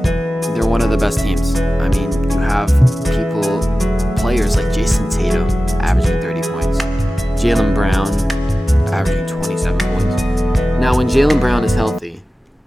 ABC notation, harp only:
X:1
M:4/4
L:1/8
Q:1/4=80
K:E
V:1 name="Harp"
E, G C e E, G C B, | E, G F, e E, G F, E | E, G C e E, G C B, | E, A F, d E, A F, B, |]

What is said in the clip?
they're one of the best teams. I mean, you have people, players like Jayson Tatum averaging 30 points, Jaylen Brown averaging 27 points. Now, when Jaylen Brown is healthy,